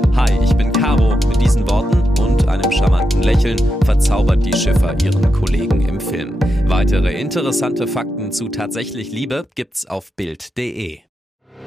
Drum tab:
HH |--x---x---xx--x-|--x---x---xx--x-|--x---x---xx--x-|----------------|
BD |o---o---o---o---|o---o---o---o---|o---o---o---o---|o-----o---------|

HH |----------------|
BD |----------------|